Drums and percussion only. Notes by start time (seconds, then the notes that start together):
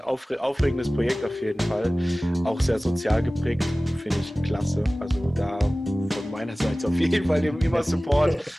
0.59 kick, closed hi-hat
0.84 closed hi-hat
1.09 snare, closed hi-hat
1.35 closed hi-hat
1.59 snare, closed hi-hat
1.84 closed hi-hat
2.09 closed hi-hat
2.35 closed hi-hat
2.60 kick, closed hi-hat
2.85 closed hi-hat
3.10 kick, closed hi-hat
3.36 closed hi-hat
3.60 snare, closed hi-hat
3.86 snare, closed hi-hat
4.10 snare, closed hi-hat
4.36 closed hi-hat
4.60 closed hi-hat
4.86 kick, closed hi-hat
5.10 kick, closed hi-hat
5.36 closed hi-hat
5.61 kick, closed hi-hat
5.86 closed hi-hat
6.11 snare, closed hi-hat
6.36 closed hi-hat
6.60 snare, closed hi-hat
6.86 closed hi-hat
7.11 closed hi-hat
7.36 closed hi-hat
7.61 kick, closed hi-hat
7.87 closed hi-hat
8.11 kick, closed hi-hat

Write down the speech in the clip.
Aufre aufregendes Projekt auf jeden Fall. Auch sehr sozial geprägt, finde ich klasse. Also da von meiner Seite auf jeden Fall immer Support.